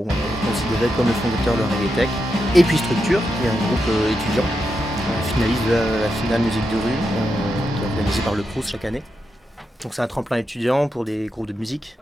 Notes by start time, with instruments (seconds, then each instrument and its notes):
0.10 picked electric bass D1, distorted electric guitar D2 A2 D3, kick, open hi-hat
0.26 picked electric bass D1
0.42 picked electric bass D1, distorted electric guitar D2 A2 D3, snare, open hi-hat
0.58 picked electric bass D1, distorted electric guitar D2 A2 D3, kick
0.73 picked electric bass D1, distorted electric guitar D2 A2 D3, kick, open hi-hat
0.90 picked electric bass D1, kick
1.05 picked electric bass D1, distorted electric guitar D2 A2 D3, snare, open hi-hat
1.22 picked electric bass D2, distorted electric guitar D2 A2 D3
1.38 picked electric bass C2, distorted electric guitar C3 G3 C4, kick, open hi-hat
1.54 picked electric bass C2
1.70 picked electric bass C2, distorted electric guitar C3 G3 C4, snare, open hi-hat
1.86 picked electric bass C2, distorted electric guitar C3 G3 C4, kick
2.01 picked electric bass C2, distorted electric guitar C3 G3 C4, kick, open hi-hat
2.17 picked electric bass C2, kick
2.32 picked electric bass C2, distorted electric guitar C3 G3 C4, snare, open hi-hat
2.48 picked electric bass A#1, distorted electric guitar A#2 F3 A#3, kick
2.64 picked electric bass A#1, distorted electric guitar A#2 F3 A#3, crash
2.80 picked electric bass A#1
2.95 picked electric bass A#1, distorted electric guitar A#2 F3 A#3, snare, open hi-hat
3.11 picked electric bass A#1, distorted electric guitar A#2 F3 A#3, kick
3.28 picked electric bass A#1, distorted electric guitar A#2 F3 A#3, kick, open hi-hat
3.44 picked electric bass A#1, kick
3.59 picked electric bass A#1, distorted electric guitar A#2 F3 A#3, snare, open hi-hat
3.76 picked electric bass D1, distorted electric guitar D2 A2 D3, kick, crash
3.92 picked electric bass D1, distorted electric guitar D2 A2 D3
4.08 picked electric bass D1
4.26 picked electric bass D1, distorted electric guitar D2 A2 D3, snare, open hi-hat
4.43 picked electric bass D1, distorted electric guitar D2 A2 D3, kick
4.61 picked electric bass D1, distorted electric guitar D2 A2 D3, kick, open hi-hat
4.79 picked electric bass D1, kick
4.96 picked electric bass D1, distorted electric guitar D2 A2 D3, snare
5.14 distorted electric guitar D2 A2 D3, picked electric bass D2, floor tom
5.32 picked electric bass D1, distorted electric guitar D2 A2 D3 A3 F4, kick, crash
5.51 kick, crash
5.70 crash
5.88 kick, crash
6.07 crash
6.25 kick, crash
6.44 crash
6.62 kick, crash
6.81 crash
7.00 snare
7.19 high tom
7.38 high tom
7.56 mid tom
7.74 mid tom
7.93 floor tom
8.06 picked electric bass D1, distorted electric guitar D2 A2 D3 A3 F4, kick, snare, crash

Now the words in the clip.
considéré comme le fondateur de Reggae Tech. Et puis Structure, qui est un groupe étudiant, finaliste de la, la, finale musique de rue, qui est organisée par le Crous chaque année. Donc c'est un tremplin étudiant pour des groupes de musique.